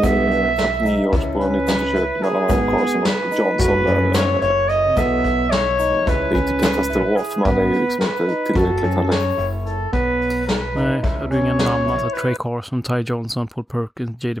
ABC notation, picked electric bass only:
X:1
M:9/8
L:1/8
Q:3/8=73
K:Bmix
V:1 name="Picked electric bass" clef=bass
B,,,4 C,,4 z | G,,, z3 F,,, F,,2 F,,,2 | B,,,4 C,,4 z | G,,, z3 F,,, F,,2 F,,,2 |
B,,,4 C,,4 z |]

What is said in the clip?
59 yards på 19 försök mellan Carson och Johnson där. Mm. Eh, det är inte katastrof, men det är ju liksom inte tillräckligt heller. Nej, har du inga namn? Alltså Trey Carson, Ty Johnson, Paul Perkins, J.D.